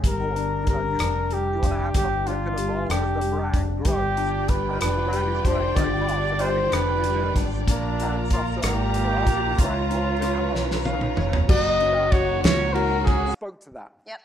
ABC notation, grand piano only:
X:1
M:6/8
L:1/8
Q:3/8=63
K:Bbmix
V:1 name="Grand piano"
G, D G, D G, D | G, D G, D G, D | G, D G, D G, D | D, D G, D G, D |
B, B, B, B, B, B, | _D D D D [Df] [D_d] | [K:F#] F, C F C F C |]